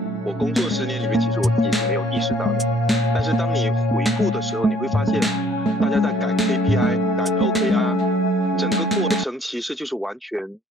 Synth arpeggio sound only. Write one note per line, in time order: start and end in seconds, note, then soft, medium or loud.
0.42 0.49 A#3 medium
0.56 0.69 A#3 medium
0.71 0.84 G#3 medium
1.14 1.28 A#3 loud
1.44 1.57 A#2 medium
1.58 1.72 A#3 loud
2.16 2.24 A#3 medium
2.31 2.44 A#3 medium
2.46 2.58 G#3 medium
2.89 3.03 A#3 loud
3.18 3.32 A#2 medium
3.33 3.47 A#3 loud
3.91 3.99 A#3 medium
4.06 4.19 A#3 medium
4.20 4.33 G#3 medium
4.64 4.78 A3 loud
4.93 5.07 A2 medium
5.08 5.21 A3 loud
5.66 5.74 A3 medium
5.80 5.93 A3 medium
5.95 6.08 G#3 medium
6.39 6.52 A3 medium
6.68 6.82 A2 medium
6.82 6.96 A3 loud
7.41 7.48 A3 medium
7.55 7.68 A3 medium
7.70 7.83 G#3 medium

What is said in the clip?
我工作十年里面，其实我自己是没有意识到的。但是当你回顾的时候，你会发现，大家在赶 KPI、赶 OKR，整个过程其实就是完全